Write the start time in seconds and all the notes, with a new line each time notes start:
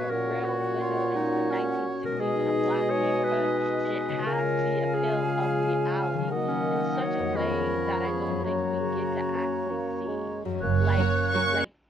Already playing: A#2 B2 B4 F5
0.00 C#4 F#4
0.08 C#4 F#4 A#4 C#5
0.12 A#2 C#5 F#5
0.45 F#4
0.81 F4
1.15 D#4
1.51 C#4
2.03 B2 A#4
2.08 G#3
2.12 D#4
2.17 B2 G#3 G#4 D#5 G#5
2.21 D#4
2.90 C#5
3.24 B4
4.09 C#3
4.13 G#3
4.18 F4
4.22 C#3 A#4 C#5 F5 G#5
4.27 G#3 F4
4.95 G#4
6.14 D#3
6.18 F#3
6.23 D#4
6.28 A#4 D#5 F#5
6.32 D#3 A#3 F#4
6.48 C#4
7.01 A#3 F#4 C#5
7.19 F2
7.23 G#3
7.28 C#4
7.32 A#4 B4
7.37 F3 B3 C#4 C#5 B5
8.07 B3 C#4 G#4
8.27 F#2
8.31 F#3
8.36 C#4
8.40 A#3 C#4 F#4 A#4 A#5
8.44 F#3 C#5
8.81 C#3
9.37 C#4
9.71 A#3
10.08 G#3
10.45 F#2 F#3
10.50 F#3
10.54 C#4
10.58 A#3 C#4 A#4 C#5 F#6
10.63 F#1 F#2 A#3
10.79 C#5
10.97 F#3 C#4 F#4 A#4
11.34 F#3 C#4 F#4 A#4 C#6